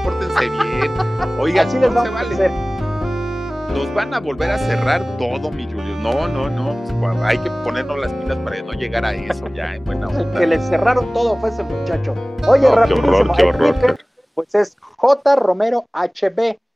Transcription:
0.04 upright bass D2, nylon-string guitar D3 C4 F#4 B4, tenor saxophone A4
0.29 tenor saxophone A4
0.72 upright bass A1, nylon-string guitar C4 F#4 B4
0.95 upright bass A1, nylon-string guitar A2
1.18 upright bass A1, nylon-string guitar C4 F#4 B4
1.44 tenor saxophone D4
1.64 nylon-string guitar G3 C4 F4
1.86 upright bass C#2, nylon-string guitar C#3, tenor saxophone F4
2.32 nylon-string guitar G3 C4 F4, tenor saxophone G4
2.56 upright bass G#1
2.78 upright bass G#1, nylon-string guitar G#2, tenor saxophone D#4
3.01 upright bass G#1, nylon-string guitar G3 C4 F4, tenor saxophone F4
3.50 tenor saxophone D#4
3.69 upright bass D2, nylon-string guitar D3 G#3 C4 F4
3.73 tenor saxophone D4
4.38 upright bass B1, tenor saxophone C4
4.60 upright bass A#1, nylon-string guitar A#2 G#3 D4 G4
4.84 upright bass F2
5.07 nylon-string guitar G#3 D4 G4
5.29 nylon-string guitar G3 D4 F4
5.52 upright bass D#2, nylon-string guitar D#3
5.78 tenor saxophone D4
6.20 upright bass A#1, nylon-string guitar G3 D4 F4
6.43 upright bass A#1, nylon-string guitar A#2
6.48 tenor saxophone C4
6.66 nylon-string guitar G3 D4 F4, tenor saxophone A#3
6.89 upright bass A#1
7.12 nylon-string guitar F#3 C4
7.16 tenor saxophone D#4
7.35 upright bass G#1, nylon-string guitar G#2
7.84 tenor saxophone C#4
8.03 upright bass D#2, nylon-string guitar F#3 A3 C4, tenor saxophone C4
8.26 upright bass D#2, nylon-string guitar D#3
8.49 nylon-string guitar F#3 A3 C4
8.72 upright bass C2
8.95 nylon-string guitar G3 C4 F4
9.17 upright bass C#2, nylon-string guitar C#3
9.86 upright bass G#1, nylon-string guitar G3 C4 F4
10.09 upright bass G#1, nylon-string guitar G#2
10.13 tenor saxophone C#4
10.32 nylon-string guitar G3 C4 F4, tenor saxophone C4
10.54 upright bass G#1
11.01 upright bass C#2, nylon-string guitar C#3 F4 A#4, tenor saxophone A#3
11.69 upright bass G#1, nylon-string guitar B3 F4 A#4, tenor saxophone C#4
11.92 upright bass G#1, nylon-string guitar G#2
12.15 nylon-string guitar B3 F4 A#4
12.38 upright bass G#1
12.43 tenor saxophone D#4
12.64 tenor saxophone D4
12.84 upright bass C2, nylon-string guitar C3 D#3 A#3 D4
13.34 tenor saxophone C4
13.53 upright bass G2, nylon-string guitar D#3 A#3 D4
13.76 upright bass G2, nylon-string guitar G2

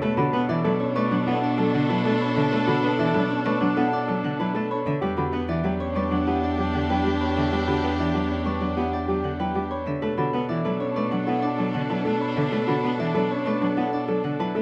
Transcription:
Already playing: harp C#5 D5 F#5
0.01 cello B2 A3, clarinet D4, violin section D4 A4, grand piano A4, harp B4
0.17 cello D3, grand piano F#4, harp A4, celesta B5
0.33 cello B3, grand piano B4, harp F#5
0.49 cello E3, grand piano E4, harp D5, celesta E5
0.64 cello F#3, grand piano A4, harp B4
0.80 grand piano C#4, harp C#5
0.95 cello A3, grand piano B4, harp D5, celesta C#6
1.11 cello F#3, grand piano D4, harp F#5
1.26 cello B3, grand piano E4, harp A4, celesta F#5
1.42 grand piano D4, harp D5
1.58 cello F#3, grand piano A4, harp A4
1.74 cello D3, harp F#5
1.89 cello F#3, grand piano E4, harp B4, celesta A5
2.05 cello A3, grand piano A4, harp A4
2.21 harp C#5, celesta B5
2.36 cello D3, harp E5
2.52 cello A3, grand piano A4, harp B4
2.67 cello D3, grand piano F#4, harp A4, celesta B5
2.83 cello B3, grand piano B4, harp F#5
2.99 cello E3, grand piano E4, harp D5, celesta E5
3.14 cello F#3, grand piano A4, harp B4
3.30 grand piano C#4, harp C#5
3.45 cello A3, grand piano B4, harp D5, celesta C#6
3.61 cello F#3, grand piano D4, harp F#5
3.77 cello B3, grand piano E4, harp A4, celesta F#5
3.92 grand piano D4, harp D5
4.08 cello F#3, grand piano A4, harp A4
4.24 cello D3, harp F#5
4.39 cello F#3, grand piano E4, harp B4, celesta A5
4.55 cello A3, grand piano A4, harp A4
4.71 harp C#5, celesta B5
4.86 cello D3, harp E5
5.01 cello E2 G3, clarinet D4, violin section D4 G4, grand piano G4, harp B4
5.17 cello D3, grand piano F#4, harp G4, celesta B5
5.33 cello B3, grand piano B4, harp F#5
5.48 cello E3, grand piano E4, harp D5, celesta E5
5.64 cello F#3, grand piano G4, harp B4
5.80 grand piano C#4, harp C#5
5.95 cello G3, grand piano B4, harp D5, celesta C#6
6.11 cello F#3, grand piano D4, harp F#5
6.27 cello B3, grand piano E4, harp G4, celesta F#5
6.43 grand piano D4, harp D5
6.58 cello F#3, grand piano G4, harp G4
6.74 cello D3, harp F#5
6.89 cello F#3, grand piano E4, harp B4, celesta G5
7.05 cello G3, grand piano G4, harp G4
7.21 harp C#5, celesta B5
7.37 cello D3, grand piano D4, harp E5
7.52 cello G3, grand piano G4, harp B4
7.67 cello D3, grand piano F#4, harp G4, celesta B5
7.83 cello B3, grand piano B4, harp F#5
7.99 cello E3, grand piano E4, harp D5, celesta E5
8.14 cello F#3, grand piano G4, harp B4
8.30 grand piano C#4, harp C#5
8.45 cello G3, grand piano B4, harp D5, celesta C#6
8.61 cello F#3, grand piano D4, harp F#5
8.77 cello B3, grand piano E4, harp G4, celesta F#5
8.93 grand piano D4, harp D5
9.08 cello F#3, harp G4, grand piano G4
9.23 cello D3, harp F#5
9.39 cello F#3, grand piano E4, harp B4, celesta G5
9.55 cello G3, harp G4, grand piano G4
9.71 harp C#5, celesta B5
9.86 cello D3, grand piano D4, harp E5
10.02 cello B2 A3, clarinet D4, violin section D4 A4, grand piano A4, harp B4
10.17 cello D3, grand piano F#4, harp A4, celesta B5
10.33 cello B3, grand piano B4, harp F#5
10.49 cello E3, grand piano E4, harp D5, celesta E5
10.65 cello F#3, grand piano A4, harp B4
10.80 grand piano C#4, harp C#5
10.96 cello A3, grand piano B4, harp D5, celesta C#6
11.11 cello F#3, grand piano D4, harp F#5
11.27 cello B3, grand piano E4, harp A4, celesta F#5
11.42 grand piano D4, harp D5
11.58 cello F#3, harp A4, grand piano A4
11.74 cello D3, harp F#5
11.89 cello F#3, grand piano E4, harp B4, celesta A5
12.05 cello A3, grand piano A4, harp A4
12.21 harp C#5, celesta B5
12.36 cello D3, grand piano D4, harp E5
12.52 cello A3, grand piano A4, harp B4
12.67 cello D3, grand piano F#4, harp A4, celesta B5
12.83 cello B3, grand piano B4, harp F#5
12.99 cello E3, grand piano E4, harp D5, celesta E5
13.15 cello F#3, grand piano A4, harp B4
13.30 grand piano C#4, harp C#5
13.46 cello A3, grand piano B4, harp D5, celesta C#6
13.61 cello F#3, grand piano D4, harp F#5
13.77 cello B3, grand piano E4, harp A4, celesta F#5
13.93 grand piano D4, harp D5
14.08 cello F#3, harp A4, grand piano A4
14.24 cello D3, harp F#5
14.39 cello F#3, grand piano E4, harp B4, celesta A5
14.55 cello A3, grand piano A4, harp A4

